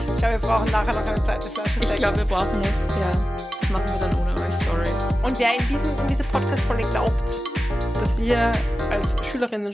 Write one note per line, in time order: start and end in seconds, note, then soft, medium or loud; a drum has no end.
0.00 1.82 D4 medium
0.00 1.82 A#4 medium
0.08 0.41 A#1 loud
0.08 0.22 A#3 medium
0.08 0.22 F4 medium
0.08 0.22 G#4 medium
0.08 0.22 A#4 medium
0.08 0.22 D5 medium
0.08 closed hi-hat soft
0.08 tambourine medium
0.18 kick loud
0.18 closed hi-hat medium
0.18 tambourine soft
0.32 closed hi-hat soft
0.43 0.65 A#1 loud
0.43 0.60 A#3 medium
0.43 0.60 F4 medium
0.43 0.60 G#4 medium
0.43 0.60 A#4 medium
0.43 0.60 D5 loud
0.43 open hi-hat loud
0.43 tambourine medium
0.57 closed hi-hat soft
0.57 tambourine medium
0.67 0.90 A#1 medium
0.67 0.84 D#3 loud
0.67 0.84 F4 medium
0.67 0.84 G#4 medium
0.67 0.84 A#4 medium
0.67 0.84 D5 loud
0.67 kick loud
0.67 clap loud
0.67 closed hi-hat medium
0.82 closed hi-hat soft
0.92 1.15 D#1 medium
0.92 1.14 D#3 medium
0.92 1.14 F4 medium
0.92 3.83 F4 medium
0.92 1.14 G4 medium
0.92 1.14 C5 medium
0.92 1.14 D#5 loud
0.92 open hi-hat loud
0.92 tambourine medium
1.06 closed hi-hat medium
1.06 tambourine soft
1.16 1.39 D#1 loud
1.16 1.41 D#3 medium
1.16 1.41 F4 medium
1.16 1.42 C5 medium
1.16 6.82 G5 medium
1.16 kick loud
1.16 closed hi-hat medium
1.16 tambourine soft
1.41 3.83 C5 medium
1.41 open hi-hat loud
1.41 tambourine medium
1.55 closed hi-hat soft
1.55 tambourine soft
1.55 high woodblock medium
1.66 kick loud
1.66 clap loud
1.66 closed hi-hat medium
1.80 2.02 D#1 loud
1.80 1.94 D#3 medium
1.80 1.94 F4 medium
1.80 1.94 G4 medium
1.80 1.94 C5 medium
1.80 1.94 D#5 loud
1.80 closed hi-hat soft
1.90 open hi-hat medium
1.90 tambourine medium
2.04 2.38 D#1 medium
2.04 2.19 D#3 medium
2.04 2.19 F4 medium
2.04 2.19 G4 medium
2.04 2.19 C5 medium
2.04 2.19 D#5 medium
2.04 closed hi-hat soft
2.04 tambourine soft
2.15 kick loud
2.15 closed hi-hat medium
2.15 tambourine soft
2.29 clap soft
2.29 closed hi-hat soft
2.39 2.62 D#1 medium
2.39 2.56 D#3 medium
2.39 2.56 F4 medium
2.39 2.56 G4 medium
2.39 2.56 C5 medium
2.39 2.56 D#5 loud
2.39 open hi-hat loud
2.39 tambourine loud
2.53 closed hi-hat soft
2.53 tambourine soft
2.64 2.87 D#2 medium
2.64 2.81 D#3 medium
2.64 2.81 F4 medium
2.64 2.81 G4 medium
2.64 2.81 C5 medium
2.64 2.81 D#5 loud
2.64 kick loud
2.64 clap loud
2.64 closed hi-hat medium
2.64 tambourine soft
2.78 closed hi-hat soft
2.89 3.11 D#2 medium
2.89 3.11 F3 medium
2.89 3.11 F4 medium
2.89 3.11 G4 medium
2.89 3.11 C5 medium
2.89 3.11 D#5 medium
2.89 open hi-hat medium
2.89 tambourine medium
3.03 closed hi-hat soft
3.03 tambourine soft
3.13 3.36 F1 medium
3.13 3.38 F3 medium
3.13 4.86 D#4 medium
3.13 3.38 F4 medium
3.13 3.38 G4 medium
3.13 3.38 G#4 medium
3.13 kick loud
3.13 closed hi-hat medium
3.13 tambourine soft
3.38 open hi-hat loud
3.38 tambourine medium
3.52 closed hi-hat soft
3.52 tambourine soft
3.52 high woodblock medium
3.62 kick loud
3.62 clap loud
3.62 closed hi-hat medium
3.62 tambourine soft
3.77 3.98 F1 loud
3.77 3.91 F3 medium
3.77 3.91 F4 medium
3.77 3.91 G4 medium
3.77 3.91 G#4 medium
3.77 3.91 D#5 loud
3.77 closed hi-hat soft
3.87 open hi-hat medium
3.87 tambourine medium
4.01 4.34 F1 medium
4.01 4.15 F3 medium
4.01 4.15 F4 medium
4.01 4.15 G4 medium
4.01 4.15 G#4 medium
4.01 4.15 D#5 medium
4.01 closed hi-hat soft
4.01 tambourine soft
4.12 kick loud
4.12 closed hi-hat medium
4.12 tambourine soft
4.26 closed hi-hat soft
4.36 4.59 F2 loud
4.36 4.53 F3 medium
4.36 4.53 F4 medium
4.36 4.53 G4 medium
4.36 4.53 G#4 medium
4.36 4.53 D#5 loud
4.36 open hi-hat loud
4.36 tambourine medium
4.51 closed hi-hat soft
4.51 tambourine soft
4.61 4.83 F2 medium
4.61 4.78 G3 medium
4.61 4.78 F4 medium
4.61 4.78 G4 medium
4.61 4.78 G#4 medium
4.61 4.78 D#5 loud
4.61 kick loud
4.61 clap loud
4.61 closed hi-hat medium
4.61 tambourine soft
4.75 closed hi-hat soft
4.85 5.08 G1 medium
4.85 5.08 G3 medium
4.85 7.62 F4 loud
4.85 5.08 F4 medium
4.85 5.08 G4 medium
4.85 5.08 A#4 medium
4.85 5.08 D5 loud
4.85 open hi-hat medium
4.85 tambourine medium
5.00 closed hi-hat soft
5.00 tambourine medium
5.10 5.33 G1 loud
5.10 5.35 G3 medium
5.10 5.35 F4 medium
5.10 5.35 G4 medium
5.10 5.35 A#4 medium
5.10 5.35 D5 medium
5.10 kick loud
5.10 closed hi-hat medium
5.10 tambourine soft
5.34 9.42 A#4 medium
5.34 open hi-hat loud
5.34 tambourine medium
5.49 closed hi-hat soft
5.49 tambourine soft
5.49 high woodblock medium
5.59 kick loud
5.59 clap loud
5.59 closed hi-hat medium
5.59 tambourine soft
5.73 5.95 G1 loud
5.73 5.88 G3 medium
5.73 5.88 F4 medium
5.73 5.88 G4 medium
5.73 5.88 A#4 medium
5.73 5.88 D5 loud
5.73 closed hi-hat soft
5.84 open hi-hat medium
5.84 tambourine medium
5.97 6.31 G1 loud
5.97 6.12 G3 medium
5.97 6.12 F4 medium
5.97 6.12 G4 medium
5.97 6.12 A#4 medium
5.97 6.12 D5 medium
5.97 closed hi-hat medium
5.97 tambourine soft
6.09 kick loud
6.09 closed hi-hat medium
6.09 tambourine soft
6.22 clap soft
6.22 closed hi-hat soft
6.33 6.56 G2 loud
6.33 6.50 G3 medium
6.33 6.50 F4 medium
6.33 6.50 G4 medium
6.33 6.50 A#4 medium
6.33 6.50 D5 loud
6.33 open hi-hat loud
6.33 tambourine medium
6.47 closed hi-hat soft
6.47 tambourine soft
6.58 6.80 G2 loud
6.58 6.74 A#3 loud
6.58 6.74 F4 medium
6.58 6.74 G4 medium
6.58 6.74 A#4 medium
6.58 6.74 D5 loud
6.58 kick loud
6.58 clap loud
6.58 closed hi-hat medium
6.58 tambourine soft
6.72 closed hi-hat soft
6.82 7.05 A#1 medium
6.82 7.04 A#3 medium
6.82 9.42 D4 medium
6.82 7.04 F4 medium
6.82 7.04 G#4 medium
6.82 7.04 A#4 medium
6.82 7.04 D5 loud
6.82 open hi-hat medium
6.82 tambourine medium
6.96 closed hi-hat soft
6.96 tambourine soft
7.07 7.29 A#1 loud
7.07 7.32 F4 medium
7.07 7.32 G#4 medium
7.07 kick loud
7.07 closed hi-hat medium
7.07 tambourine soft
7.32 open hi-hat loud
7.32 tambourine medium
7.45 closed hi-hat medium
7.45 tambourine medium
7.45 high woodblock medium
7.56 kick loud
7.56 clap loud
7.56 closed hi-hat medium
7.70 7.92 A#1 loud
7.70 7.84 A#3 medium
7.70 7.84 F4 medium
7.70 7.84 G#4 medium
7.70 7.84 A#4 medium
7.70 7.84 D5 loud
7.70 closed hi-hat soft
7.81 open hi-hat medium
7.81 tambourine medium
7.95 8.28 A#1 loud
7.95 8.09 A#3 medium
7.95 8.09 F4 medium
7.95 8.09 G#4 medium
7.95 8.09 A#4 medium
7.95 8.09 D5 medium
7.95 closed hi-hat medium
7.95 tambourine medium
8.05 kick loud
8.05 closed hi-hat medium
8.05 tambourine soft
8.19 closed hi-hat soft
8.30 8.52 A#1 loud
8.30 8.47 A#3 medium
8.30 8.47 F4 medium
8.30 8.47 G#4 medium
8.30 8.47 A#4 medium
8.30 8.47 D5 loud
8.30 open hi-hat loud
8.30 tambourine medium
8.43 closed hi-hat medium
8.43 tambourine medium
8.54 8.77 A#1 medium
8.54 8.71 D#3 loud
8.54 8.71 F4 medium
8.54 8.71 G#4 medium
8.54 8.71 A#4 medium
8.54 8.71 D5 loud
8.54 kick loud
8.54 clap loud
8.54 closed hi-hat medium
8.68 closed hi-hat soft
8.79 9.02 D#1 medium
8.79 9.01 D#3 medium
8.79 9.42 F4 medium
8.79 9.01 F4 medium
8.79 9.01 G4 medium
8.79 9.01 C5 medium
8.79 9.01 D#5 loud
8.79 open hi-hat medium
8.79 tambourine medium
8.93 closed hi-hat medium
8.93 tambourine soft
9.03 9.26 D#1 loud
9.03 9.28 D#3 medium
9.03 9.28 F4 medium
9.03 9.28 G4 medium
9.03 9.28 C5 medium
9.03 9.28 D#5 medium
9.03 kick loud
9.03 closed hi-hat medium
9.03 tambourine soft
9.03 high woodblock medium
9.18 closed hi-hat soft
9.18 high woodblock medium
9.28 open hi-hat loud
9.28 tambourine medium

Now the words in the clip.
Ich glaube, wir brauchen nachher noch eine zweite Flasche Ich Sekt. glaube, wir brauchen noch, ja, das machen wir dann ohne euch, sorry. Und wer in diesen, in diese Podcast-Folge glaubt, dass wir als Schülerinnen